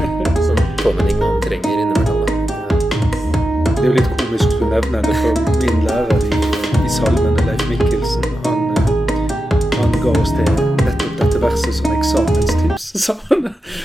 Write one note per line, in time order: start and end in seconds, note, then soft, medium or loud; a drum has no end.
0.00 0.16 G#1 loud
0.00 0.24 D#4 loud
0.15 0.25 G1 medium
0.25 0.56 D#2 loud
0.25 0.34 E4 medium
0.25 kick medium
0.25 closed hi-hat medium
0.36 0.52 G#4 medium
0.36 closed hi-hat medium
0.57 0.98 G#1 loud
0.57 0.97 G4 medium
0.57 kick loud
0.57 cross-stick medium
0.57 closed hi-hat medium
0.78 snare loud
0.78 closed hi-hat medium
0.99 1.33 G#1 loud
0.99 1.15 G#4 medium
0.99 kick medium
1.10 closed hi-hat medium
1.21 1.37 A#4 medium
1.32 1.44 B1 loud
1.42 1.52 G#1 loud
1.42 cross-stick medium
1.42 closed hi-hat medium
1.64 1.94 D#4 loud
1.64 closed hi-hat medium
1.95 2.06 G#2 loud
1.95 2.04 E4 medium
1.95 kick loud
1.95 closed hi-hat medium
2.06 2.47 G#1 loud
2.06 2.22 G#4 medium
2.06 closed hi-hat medium
2.27 2.44 D#4 medium
2.27 cross-stick medium
2.27 closed hi-hat medium
2.48 2.65 G4 medium
2.48 closed hi-hat medium
2.70 2.90 G#1 loud
2.70 2.86 G#4 medium
2.70 kick medium
2.80 closed hi-hat medium
2.91 3.01 G#2 loud
2.91 3.31 D#4 medium
2.91 snare loud
3.02 3.25 G1 loud
3.02 kick medium
3.02 closed hi-hat soft
3.13 cross-stick medium
3.13 closed hi-hat medium
3.13 open hi-hat medium
3.23 3.33 D#2 loud
3.34 3.57 C#2 loud
3.34 3.64 D#4 loud
3.34 kick loud
3.34 closed hi-hat medium
3.55 3.65 E2 loud
3.66 3.96 C#3 loud
3.66 3.74 E4 medium
3.66 kick medium
3.66 closed hi-hat medium
3.76 3.93 G#4 medium
3.76 closed hi-hat medium
3.97 4.18 C#2 loud
3.97 4.37 G4 medium
3.97 kick loud
3.97 cross-stick loud
3.97 closed hi-hat medium
4.18 snare loud
4.18 closed hi-hat medium
4.40 5.43 C#2 loud
4.40 4.56 G#4 medium
4.40 kick medium
4.50 closed hi-hat medium
4.62 4.78 A#4 medium
4.83 cross-stick medium
4.83 closed hi-hat medium
5.03 5.34 D#4 loud
5.03 closed hi-hat medium
5.36 5.44 E4 medium
5.36 closed hi-hat medium
5.47 5.69 C#2 loud
5.47 5.63 G#4 medium
5.47 closed hi-hat soft
5.54 closed hi-hat medium
5.61 closed hi-hat medium
5.68 5.80 E2 loud
5.68 5.84 D#4 medium
5.68 cross-stick loud
5.68 closed hi-hat medium
5.79 5.89 C#2 loud
5.89 6.05 G4 medium
5.89 closed hi-hat medium
6.10 6.31 C#2 loud
6.10 6.26 G#4 medium
6.10 kick medium
6.21 closed hi-hat medium
6.31 6.52 C#2 loud
6.31 6.72 D#4 medium
6.31 snare medium
6.42 snare medium
6.42 closed hi-hat medium
6.53 snare medium
6.64 snare medium
6.71 6.97 G#1 loud
6.71 9.88 B2 medium
6.71 9.89 D#3 medium
6.71 9.90 G#3 medium
6.71 7.05 D#4 loud
6.71 kick loud
6.71 closed hi-hat medium
6.76 9.90 D#4 medium
6.76 9.91 B4 medium
6.96 7.06 G1 loud
7.06 7.37 D#2 loud
7.06 7.14 E4 medium
7.06 kick loud
7.06 closed hi-hat medium
7.16 7.33 G#4 medium
7.16 closed hi-hat medium
7.38 7.79 G#1 loud
7.38 7.78 G4 medium
7.38 kick loud
7.38 cross-stick medium
7.38 closed hi-hat medium
7.59 snare loud
7.59 closed hi-hat medium
7.80 8.14 G#1 loud
7.80 7.96 G#4 medium
7.80 kick medium
7.91 closed hi-hat medium
8.02 8.18 A#4 medium
8.13 8.25 B1 loud
8.23 8.33 G#1 loud
8.23 cross-stick medium
8.23 closed hi-hat medium
8.45 8.75 D#4 loud
8.45 closed hi-hat medium
8.76 8.87 G#2 loud
8.76 8.84 E4 medium
8.76 kick medium
8.76 closed hi-hat medium
8.87 9.28 G#1 loud
8.87 9.03 G#4 medium
8.87 closed hi-hat medium
9.08 9.25 D#4 medium
9.08 cross-stick medium
9.08 closed hi-hat medium
9.29 9.46 G4 medium
9.29 closed hi-hat medium
9.51 9.71 G#1 loud
9.51 9.67 G#4 medium
9.51 kick medium
9.61 closed hi-hat medium
9.72 9.82 G#2 loud
9.72 10.12 D#4 medium
9.72 snare loud
9.83 10.06 G1 loud
9.83 kick medium
9.83 closed hi-hat soft
9.92 10.14 B2 medium
9.92 10.14 D#3 soft
9.92 10.13 G#3 soft
9.92 10.15 D#4 soft
9.92 10.16 G#4 medium
9.92 cross-stick medium
9.92 closed hi-hat medium
9.92 open hi-hat medium
10.04 10.14 D#2 loud
10.12 10.37 C#2 loud
10.12 12.77 C#3 medium
10.12 12.77 E3 medium
10.12 12.77 G#3 medium
10.12 10.45 D#4 loud
10.12 kick loud
10.12 closed hi-hat medium
10.16 12.77 D#4 medium
10.36 10.46 E2 loud
10.46 10.77 C#3 loud
10.46 10.55 E4 medium
10.46 kick medium
10.46 closed hi-hat medium
10.57 10.74 G#4 medium
10.57 closed hi-hat medium
10.78 10.99 C#2 loud
10.78 11.18 G4 medium
10.78 kick loud
10.78 cross-stick medium
10.78 closed hi-hat medium
10.99 snare loud
10.99 closed hi-hat medium
11.21 12.23 C#2 loud
11.21 11.37 G#4 medium
11.21 kick medium
11.31 closed hi-hat medium
11.42 11.59 A#4 medium
11.64 cross-stick medium
11.64 closed hi-hat medium
11.84 12.15 D#4 loud
11.84 closed hi-hat medium
12.16 12.25 E4 medium
12.16 closed hi-hat medium
12.27 12.50 C#2 loud
12.27 12.44 G#4 medium
12.27 closed hi-hat soft
12.35 closed hi-hat medium
12.42 closed hi-hat medium
12.48 12.66 E2 loud
12.48 12.65 D#4 medium
12.48 cross-stick medium
12.48 closed hi-hat medium
12.65 12.70 C#2 loud
12.70 12.77 G4 medium